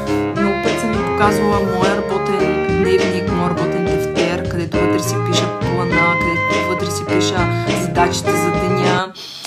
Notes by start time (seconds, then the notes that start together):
Already playing: C#2 C#3 F4 G#4 C#5 D#5
0.07 G#2, closed hi-hat
0.35 C#2 F4, closed hi-hat
0.63 D#2 D#4 G#4 C#5 D#5, snare, closed hi-hat
0.69 F4
0.93 F2 G#4, kick, snare, closed hi-hat
1.09 F2
1.21 C#2 D#2 F4 G#4 A#4 C#5 D#5, kick, closed hi-hat
1.50 F4 G#4 C#5 D#5, kick, snare, closed hi-hat
1.66 C#2 A#4
1.80 C#2 D#4 G#4 C#5 D#5, snare, closed hi-hat
1.86 F4
2.10 D2 G#4, closed hi-hat
2.25 closed hi-hat
2.38 D#2 D#3 D#4 G4 A#4 D#5, closed hi-hat
2.68 F2, kick, closed hi-hat
2.84 A#4
2.97 G2 D#4 G4 A#4 D#5, snare, closed hi-hat
3.27 F2 G#4, kick, closed hi-hat
3.42 D#2
3.54 D#2 D#3 D#4 G4 A#4 D#5, closed hi-hat
3.85 D#2 D#4 G4 A#4 D#5, kick, snare, closed hi-hat
4.01 closed hi-hat
4.14 D#4 G4 A#4 C#5, snare, closed hi-hat
4.30 F2
4.45 G1, kick, closed hi-hat
4.60 closed hi-hat
4.73 G#1 G#2 D#4 G#4 C5 D#5, kick, closed hi-hat
5.03 A#1 G#4, closed hi-hat
5.31 D#4 G#4 C5 D#5, snare, closed hi-hat
5.61 C2 F2 A#4, kick, snare, closed hi-hat
5.90 G#1 D#2 D#4 G#4 C5 D#5, kick, closed hi-hat
6.19 D#4 G#4 C5 D#5, kick, closed hi-hat
6.34 G#1 C5, closed hi-hat
6.47 F#1 D#4 G#4 C5 D#5, snare, closed hi-hat
6.79 G1 G#4, snare, closed hi-hat
6.94 closed hi-hat
7.06 G#1 G#2 D#4 G#4 C5 D#5, closed hi-hat
7.37 A#1 F4, kick, closed hi-hat
7.66 C2 D#4 G#4 C5 D#5, snare, closed hi-hat
7.95 F2 G4, kick, closed hi-hat
8.10 G#1
8.23 G#1 D#2 D#4 G#4 C5 D#5, closed hi-hat
8.52 D#4 G#4 C5 D#5, kick, snare, closed hi-hat
8.68 C2 G#4, closed hi-hat
8.80 C2 D#4 G#4 C5 D#5, closed hi-hat
8.84 snare